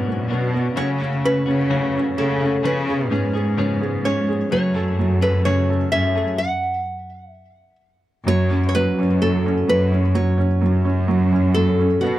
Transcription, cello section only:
0.00 0.30 G#2 medium
0.29 0.73 B2 loud
0.76 1.43 C#3 medium
1.46 2.13 C#3 loud
2.17 2.61 C#3 loud
2.64 3.11 C#3 loud
3.11 4.48 G#2 medium
4.52 5.88 F#2 loud
5.93 6.36 F#2 loud
8.26 8.93 F#2 loud
8.97 9.63 F#2 loud
9.67 10.34 F#2 loud
10.61 11.98 F#2 loud
12.02 12.19 B2 loud

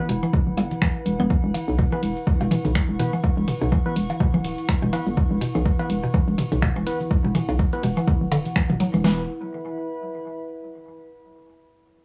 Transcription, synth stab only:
1.92 2.02 E3 medium
1.92 2.02 B3 medium
1.92 2.02 B4 loud
2.99 3.12 E3 medium
2.99 3.12 B3 medium
2.99 3.12 B4 loud
3.86 3.95 E3 loud
3.86 3.95 B3 medium
3.86 3.95 B4 loud
4.93 5.05 E3 medium
4.93 5.05 B3 medium
4.93 5.05 B4 loud
5.79 5.89 E3 medium
5.79 5.89 B3 medium
5.79 5.89 B4 loud
6.87 6.99 E3 medium
6.87 6.99 B3 medium
6.87 6.99 B4 loud
7.73 7.82 E3 medium
7.73 7.82 B3 medium
7.73 7.82 B4 loud
9.04 9.23 E3 medium
9.04 9.23 B3 medium
9.04 9.23 B4 loud

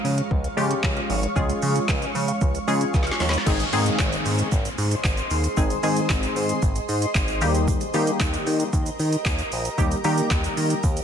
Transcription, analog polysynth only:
0.57 1.13 G#3 medium
0.57 1.13 C#4 medium
0.57 1.13 F4 medium
0.57 1.13 G4 medium
1.36 2.11 G#3 medium
1.36 2.11 C#4 medium
1.36 2.11 F4 medium
1.36 2.11 G#4 loud
2.67 3.24 G#3 medium
2.67 3.24 C#4 medium
2.67 3.24 F4 medium
2.67 3.24 G#4 medium
3.46 3.65 D#3 medium
3.46 3.65 G#3 medium
3.46 3.65 C4 medium
3.46 3.65 D#4 medium
3.46 3.65 G#4 loud
3.73 4.48 D#3 medium
3.73 4.48 G#3 medium
3.73 4.48 C4 medium
3.73 4.48 D#4 medium
3.73 4.48 G#4 loud
5.57 5.76 D#3 medium
5.57 5.76 G#3 medium
5.57 5.76 C4 medium
5.57 5.76 D#4 medium
5.57 5.76 G#4 loud
5.83 6.58 D#3 medium
5.83 6.58 G#3 medium
5.83 6.58 C4 medium
5.83 6.58 D#4 medium
5.83 6.58 G#4 medium
7.41 7.83 D#3 loud
7.41 7.84 G3 medium
7.41 7.84 A#3 medium
7.41 7.84 D#4 medium
7.41 7.84 G4 loud
7.94 8.69 D#3 medium
7.94 8.69 G3 medium
7.94 8.69 A#3 medium
7.94 8.69 D#4 medium
7.94 8.69 G4 loud
9.78 9.97 D#3 medium
9.78 9.97 G3 medium
9.78 9.97 A#3 medium
9.78 9.97 D#4 medium
9.78 9.97 G4 loud
10.04 10.79 D#3 medium
10.04 10.79 G3 medium
10.04 10.79 A#3 medium
10.04 10.79 D#4 medium
10.04 10.79 G4 medium

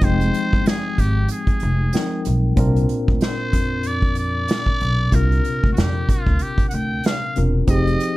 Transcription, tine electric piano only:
0.01 1.89 F3 medium
0.01 1.91 G#3 medium
0.01 1.89 C4 medium
0.01 1.90 D#4 medium
0.01 1.90 G5 medium
1.93 2.57 F3 soft
1.93 2.56 C4 soft
1.93 2.58 D#4 soft
1.93 2.58 A#4 medium
1.93 2.58 G5 soft
2.56 5.08 A#2 medium
2.56 5.08 C4 medium
2.56 5.09 D4 medium
2.56 5.09 F4 medium
2.56 5.10 A#4 medium
5.11 7.31 C3 medium
5.11 7.32 C4 medium
5.11 7.32 D4 medium
5.11 7.33 F4 medium
5.11 7.33 A#4 medium
7.36 7.68 C3 soft
7.36 7.67 C4 soft
7.36 7.68 D4 soft
7.36 7.68 F4 soft
7.36 7.69 A#4 medium
7.67 8.17 F3 medium
7.67 8.17 C4 medium
7.67 8.17 D#4 medium
7.67 8.17 G4 medium
7.71 8.17 G#4 medium

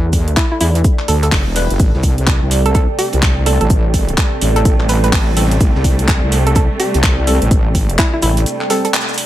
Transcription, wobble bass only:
0.00 0.35 E2 medium
0.61 0.83 E2 loud
1.08 1.31 D2 loud
1.32 1.44 F#1 medium
1.47 1.68 E1 loud
1.70 1.78 F#1 loud
1.80 1.92 A1 loud
1.94 2.40 C2 loud
2.42 2.87 C2 medium
3.13 3.59 C2 loud
3.61 3.69 A1 loud
3.70 4.16 A1 loud
4.42 4.64 A1 loud
4.65 5.12 A1 loud
5.13 5.59 A1 loud
5.61 5.73 A1 loud
5.75 6.21 C2 loud
6.23 6.68 C2 loud
6.94 7.40 C2 loud
7.42 7.50 A1 medium
7.51 7.97 A1 loud
8.23 8.45 A1 loud

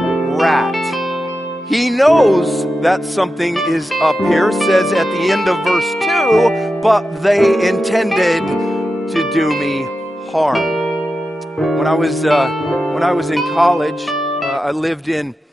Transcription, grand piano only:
0.00 2.07 F3 medium
0.00 2.08 C4 medium
0.00 2.09 E4 medium
0.07 2.11 G4 medium
0.07 2.12 A4 medium
2.07 4.17 D3 medium
2.07 4.18 A3 medium
2.13 4.19 D#4 medium
2.13 4.21 F#4 medium
2.19 4.22 C5 medium
4.19 6.28 G3 medium
4.19 6.29 D4 medium
4.24 6.30 F4 medium
4.24 6.31 A5 medium
4.29 6.33 A#3 medium
4.29 6.34 C5 medium
6.32 7.38 E3 medium
6.32 7.37 E4 medium
6.32 7.39 F#5 medium
6.36 7.39 G4 medium
6.36 7.41 D5 medium
7.37 8.44 A3 medium
7.37 8.46 A#3 medium
7.37 8.44 E4 medium
7.37 8.45 G4 medium
7.43 8.46 C#5 medium
8.40 10.49 G3 medium
8.40 10.50 D4 soft
8.46 10.52 F4 soft
8.46 10.53 A4 soft
8.52 10.55 A#3 medium
10.52 11.59 E3 medium
10.52 11.60 E4 soft
10.52 11.60 G4 medium
10.56 11.61 A#4 medium
10.56 11.62 D5 medium
11.58 12.64 D#3 medium
11.58 12.65 D#4 medium
11.58 12.65 F4 medium
11.62 12.66 G4 medium
11.62 12.67 C#5 medium
12.60 14.57 D3 medium
12.60 14.57 D4 medium
12.65 14.57 E4 soft
12.65 14.57 F4 soft
12.69 14.57 G4 medium
12.69 14.57 C5 medium

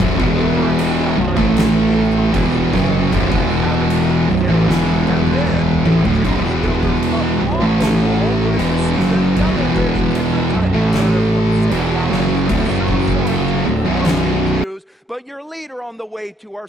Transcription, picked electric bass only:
0.00 0.18 B0 loud
0.20 1.13 E1 medium
1.17 1.35 B0 medium
1.37 2.30 A1 loud
2.34 2.71 E1 loud
2.73 3.09 F#1 medium
3.12 3.30 B0 medium
3.32 4.25 E1 medium
4.29 4.47 B0 medium
4.49 4.67 A1 medium
4.68 5.81 E1 loud
5.85 6.03 A1 medium
6.04 6.22 D1 loud
6.25 6.43 B0 loud
6.43 7.37 E1 medium
7.41 7.59 B0 medium
7.61 8.54 A1 medium
8.58 8.95 E1 loud
8.97 9.34 F#1 medium
9.37 9.55 B0 medium
9.56 10.50 E1 medium
10.54 10.72 B0 medium
10.73 11.67 A1 medium
11.71 12.07 E1 loud
12.10 12.46 F#1 medium
12.49 12.67 D1 medium
12.69 13.62 F#1 loud
13.66 13.84 D1 loud
13.87 14.64 B0 loud

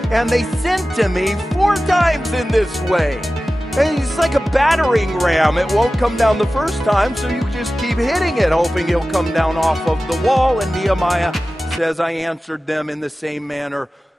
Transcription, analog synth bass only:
0.28 0.44 D#2 loud
0.77 0.93 D#2 medium
1.27 1.42 D#2 loud
1.76 1.91 D#2 medium
2.25 2.40 D#2 loud
2.74 2.90 D#2 medium
3.23 3.39 D#2 loud
3.73 3.88 D#2 medium
4.22 4.37 C#2 loud
4.71 4.86 C#2 medium
5.20 5.35 C#2 medium
5.69 5.85 C#2 medium
6.18 6.34 C#2 loud
6.68 6.83 C#2 medium
7.17 7.32 C#2 loud
7.66 7.81 C#2 medium
8.15 8.31 D#2 loud
8.64 8.80 D#2 medium
9.14 9.29 D#2 medium
9.63 9.78 D#2 medium
10.12 10.27 D#2 loud
10.61 10.76 D#2 medium
11.10 11.26 D#2 medium
11.60 11.75 D#2 loud

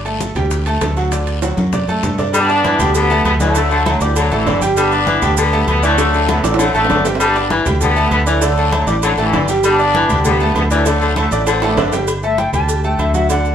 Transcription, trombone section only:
2.35 2.91 B3 medium
2.35 2.91 D4 loud
2.96 3.26 G3 medium
2.96 3.25 B3 loud
3.26 3.33 G3 medium
3.26 3.32 B3 loud
3.41 3.83 F#3 medium
3.41 3.83 A3 loud
3.87 4.01 D3 medium
3.87 4.00 F#3 loud
4.02 4.17 E3 medium
4.02 4.17 G3 medium
4.17 4.32 D3 medium
4.17 4.31 F#3 loud
4.33 4.63 C3 medium
4.33 4.62 E3 loud
4.78 5.35 B3 medium
4.78 5.34 D4 loud
5.38 5.67 G3 medium
5.38 5.66 B3 loud
5.68 5.83 G3 medium
5.68 5.82 B3 loud
5.84 6.27 F#3 medium
5.84 6.26 A3 loud
6.30 6.44 F#3 medium
6.30 6.43 B3 loud
6.44 6.59 F#3 medium
6.44 6.58 A3 medium
6.60 6.74 F#3 medium
6.60 6.73 A3 loud
6.74 7.03 F#3 medium
6.74 7.03 A3 loud
7.21 7.53 B3 medium
7.21 7.52 D4 loud
7.81 8.10 G3 medium
7.81 8.10 B3 loud
8.12 8.20 G3 medium
8.12 8.18 B3 loud
8.27 8.70 F#3 medium
8.27 8.69 A3 medium
8.72 8.88 D3 medium
8.72 8.88 F#3 medium
8.88 8.96 E3 medium
8.88 8.95 G3 medium
9.04 9.11 D3 medium
9.04 9.10 F#3 medium
9.19 9.48 C3 medium
9.19 9.47 E3 loud
9.65 10.22 B3 medium
9.65 10.21 D4 loud
10.26 10.54 G3 medium
10.26 10.54 B3 loud
10.57 10.64 G3 medium
10.57 10.63 B3 loud
10.72 11.15 F#3 medium
10.72 11.14 A3 loud
11.18 11.32 F#3 medium
11.18 11.31 A3 medium
11.33 11.47 F#3 medium
11.33 11.46 A3 medium
11.48 11.62 A3 medium
11.48 11.62 C4 medium
11.64 11.94 B3 medium
11.64 11.93 D4 medium

